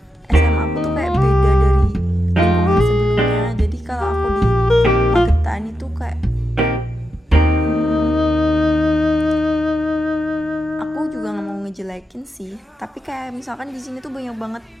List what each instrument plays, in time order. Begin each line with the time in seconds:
0.32 upright bass D#2, hollow-body jazz guitar D#3 A#3 C4 G4
0.76 alto saxophone D#4
1.03 alto saxophone F4
1.14 upright bass C2, alto saxophone G4
1.82 upright bass F#2
1.95 upright bass F2
2.36 hollow-body jazz guitar F3 G#3 D#4 G4, alto saxophone F4
2.67 alto saxophone G4
2.77 upright bass A#1, alto saxophone G#4
3.18 hollow-body jazz guitar G#3 D4 G4
3.59 upright bass D#2
4.01 alto saxophone G4
4.28 muted upright bass stroke
4.42 upright bass A#1
4.70 alto saxophone A#4
4.85 hollow-body jazz guitar D#3 A#3 C4 G4, alto saxophone G4
5.15 alto saxophone F4
5.28 upright bass D#2
6.23 upright bass A#1
6.58 hollow-body jazz guitar D#3 A#3 C4 G4
7.13 muted upright bass stroke
7.31 upright bass D#2, hollow-body jazz guitar D#3 A#3 C4 G4, alto saxophone D#4